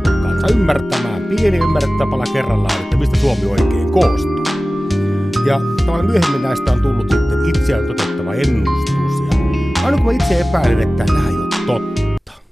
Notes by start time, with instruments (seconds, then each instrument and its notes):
Already playing: clean electric guitar G#3 D#4 G4
0.04 fingered electric bass F1, clean electric guitar F3, synth keys G#3 C4 D#4 F4 G4, synth bell F6, kick, closed hi-hat
0.48 clean electric guitar D#4, kick, closed hi-hat
0.92 clean electric guitar G#3, clap, closed hi-hat
1.37 fingered electric bass F1, clean electric guitar D#4, closed hi-hat
1.61 synth bell C6
1.81 fingered electric bass G1, clean electric guitar G#3, closed hi-hat
2.26 clean electric guitar G4, closed hi-hat
2.48 fingered electric bass G#1
2.69 clean electric guitar D#4, clap, closed hi-hat
2.92 fingered electric bass C2, kick
3.14 fingered electric bass A#1, clean electric guitar G#3, kick, open hi-hat
3.57 fingered electric bass D#2, clean electric guitar D#3, synth keys A#3 D4 D#4 F4 G4, kick, closed hi-hat
4.01 clean electric guitar D4, synth bell D6, kick, closed hi-hat
4.45 clean electric guitar G3, clap, closed hi-hat
4.90 fingered electric bass G2, clean electric guitar D4, closed hi-hat
5.33 fingered electric bass A#2, clean electric guitar G3, synth bell D#6, closed hi-hat
5.78 clean electric guitar F4, kick, closed hi-hat
6.02 fingered electric bass F2
6.23 clean electric guitar D4, synth bell D#6, clap, closed hi-hat
6.67 fingered electric bass G#1, clean electric guitar G3, kick, closed hi-hat
7.10 fingered electric bass C#2, synth keys C4 C#4 D#4 F4 G#4, synth bell F6, kick, closed hi-hat
7.54 clean electric guitar C4, kick, closed hi-hat
7.98 clean electric guitar F3, clap, closed hi-hat
8.43 fingered electric bass C#2, clean electric guitar A#3, closed hi-hat
8.65 clean electric guitar C4, synth bell C6
8.87 fingered electric bass C#3, clean electric guitar F3, closed hi-hat
9.31 fingered electric bass C#2, synth keys G3 C4 C#4 D#4 E4, clean electric guitar C#4, kick, closed hi-hat
9.39 synth keys F4
9.53 clean electric guitar D#4
9.75 fingered electric bass F2, clean electric guitar C4, synth keys G#5, clap, closed hi-hat
9.98 kick
10.19 fingered electric bass C2, clean electric guitar F3, synth keys F5, kick, clap, open hi-hat
10.63 fingered electric bass F1, clean electric guitar F3, synth keys G#3 C4 D#4 F4 G4, kick, closed hi-hat
11.08 clean electric guitar D#4, synth bell D#6, kick, closed hi-hat
11.51 clean electric guitar G#3, clap, closed hi-hat
11.96 fingered electric bass G#1, clean electric guitar D#4, closed hi-hat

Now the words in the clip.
kansa ymmärtämään, pieni ymmärrettävä kerrallaan, että mistä Suomi oikein koostuu. Ja tavallaan myöhemmin näistä on tullut sitten itseään toteuttava ennustus. Ja aina kun mä itse epäilen, että nämä ei ole totta,